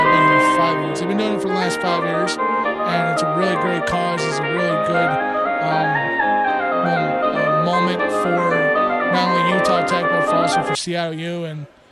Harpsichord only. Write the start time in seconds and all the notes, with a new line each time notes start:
0.01 C4 D#4 G4
0.05 C3
0.84 C2
1.62 D#2
1.87 F2 A#3 D#4 G4
2.13 D#2
2.39 D2
2.64 D#2 A#3 F4 G#4
2.90 F2
3.15 D#2
3.42 G#2 A#3 G4
3.67 C3
3.92 D#3
4.18 C3 A#3 G4
4.44 A#2
4.69 G#2 G#3
4.94 A#2 C4 D#4 G#4
5.20 G#2
5.46 G2
5.71 G#2 C#4 D#4 A#4
5.96 A#2
6.21 G#2 G#3
6.47 G2 C4 D#4 C5
6.72 F2
6.98 D#2
7.23 D2 C4 D#4 C5
7.49 D#2
7.74 F2
7.99 G#2 C4 D4 G#4
8.25 G2
8.51 F2
8.76 G2 B3 D4 G4
9.02 F2
9.27 D#2
9.52 F2 C4 D#4 G4
9.78 G2
10.04 F2
10.29 G#2 C4 D4 G#4
10.55 G2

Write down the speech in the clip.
I've been here five years. They've been doing it for the last five years, and it's a really great cause. It's a really good um, mom, uh, moment for not only Utah Tech but for also for Seattle U and